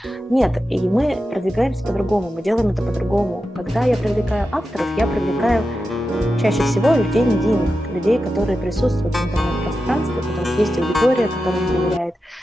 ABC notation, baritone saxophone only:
X:1
M:3/4
L:1/8
Q:"Swing" 1/4=165
K:Ebm
V:1 name="Baritone saxophone" clef=bass
z6 | z6 | z6 | z6 |
z2 E, D,2 B,,- | B,, A,, B,, B,,2 D, | D, E,4- E,- | E, z4 z |
z2 F, E,2 C,- | C, B,, C, C,2 E, | E, G,4- G, |]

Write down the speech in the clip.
Нет, и мы продвигаемся по-другому, мы делаем это по-другому. Когда я привлекаю авторов, я привлекаю чаще всего людей медийных, людей, которые присутствуют в интернет-пространстве, у которых есть аудитория, которая им доверяет.